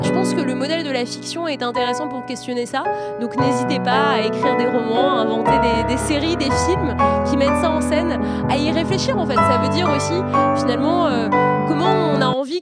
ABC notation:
X:1
M:3/4
L:1/16
Q:1/4=59
K:Bm
V:1 name="Grand piano"
B6 [Bfb]4 [^Gd^g]2 | [Bfb]2 [Aea]2 [Bfb]2 [Fcf]2 [^Ae^a]4 | [Bfb]2 [c^gc']2 [dad']2 z6 | [ebe']2 [dad']2 [cgc']4 [Bfb]2 [Aea]2 |]
V:2 name="Grand piano" clef=bass
[B,,F,B,D^G]12 | B,, F, A, B, D B, D A, C,, ^G,, ^G, B, | E,, B,, ^G, B, D B, D G, B,, G, B,, G, | G,, D, G, B, D B, D G, D, G, D, G, |]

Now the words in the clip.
je pense que le modèle de la fiction est intéressant pour questionner ça. Donc n'hésitez pas à écrire des romans, à inventer des, séries, des films qui mettent ça en scène, à y réfléchir en fait. Ça veut dire aussi finalement euh, comment on a envie